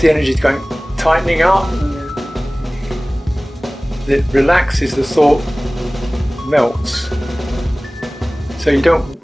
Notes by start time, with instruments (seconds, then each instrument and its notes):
Already playing: ambient pad A3 E4 F#4 G#4
0.07 snare
0.17 808-style bass C#2, open hi-hat
0.34 808-style bass A1, ambient pad B3 C#4, kick, open hi-hat
0.45 snare
0.52 synth bell C#6, open hi-hat
0.63 synth bell C#6, closed hi-hat
0.70 snare, open hi-hat
0.89 808-style bass E1, open hi-hat
0.99 snare
1.08 open hi-hat
1.17 snare
1.25 808-style bass E1, snare, open hi-hat
1.35 snare, open hi-hat
1.44 snare, open hi-hat
1.54 snare, open hi-hat
1.62 808-style bass A1, synth bell E6, snare, open hi-hat
1.67 snare, open hi-hat
1.72 snare, open hi-hat
1.80 808-style bass A1, kick, open hi-hat
1.90 snare
1.99 open hi-hat
2.08 synth bell E6, closed hi-hat
2.17 snare, open hi-hat
2.35 808-style bass E1, snare, open hi-hat
2.54 808-style bass E1, open hi-hat
2.64 snare
2.72 open hi-hat
2.82 snare
2.91 snare, open hi-hat
3.01 snare
3.09 808-style bass A1, open hi-hat
3.27 808-style bass A1, kick, open hi-hat
3.36 snare
3.46 open hi-hat
3.55 closed hi-hat
3.63 snare, open hi-hat
3.82 808-style bass E1, open hi-hat
3.91 snare
4.00 open hi-hat
4.11 snare
4.19 808-style bass E1, kick, open hi-hat
4.29 snare
4.37 snare, open hi-hat
4.48 snare
4.55 808-style bass A1, open hi-hat
4.74 808-style bass A1, kick, open hi-hat
4.85 snare
4.92 snare, open hi-hat
5.01 snare, open hi-hat
5.10 snare, open hi-hat
5.20 snare, open hi-hat
5.28 808-style bass E1, snare, open hi-hat
5.38 snare, open hi-hat
5.47 808-style bass E1, snare, open hi-hat
5.57 snare, open hi-hat
5.65 808-style bass E1, snare, open hi-hat
5.76 snare, open hi-hat
5.79 snare, open hi-hat
5.84 snare, open hi-hat
5.94 snare, open hi-hat
6.01 808-style bass A1, snare, open hi-hat
6.11 808-style bass C#2, snare, open hi-hat
6.20 808-style bass F#1, ambient pad A3 E4 F#4 G#4, kick, open hi-hat
6.30 snare
6.38 synth bell C#6, open hi-hat
6.48 synth bell C#6, closed hi-hat
6.57 snare, open hi-hat
6.74 808-style bass C#2, open hi-hat
6.85 snare
6.93 synth bell F#6, open hi-hat
7.03 snare
7.11 808-style bass C#2, snare, open hi-hat
7.21 snare, open hi-hat
7.28 snare, open hi-hat
7.39 snare, open hi-hat
7.48 808-style bass F#1, snare, open hi-hat
7.53 snare, open hi-hat
7.57 snare, open hi-hat
7.66 808-style bass F#1, kick, open hi-hat
7.76 snare
7.84 synth bell A6, open hi-hat
7.95 closed hi-hat
8.03 snare, open hi-hat
8.21 808-style bass C#2, snare, open hi-hat
8.39 808-style bass C#2, open hi-hat
8.50 snare
8.57 open hi-hat
8.68 snare
8.76 snare, open hi-hat
8.86 snare
8.95 808-style bass F#1, open hi-hat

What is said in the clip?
the energy going tightening up, and then it relaxes the thought melts. So you don't,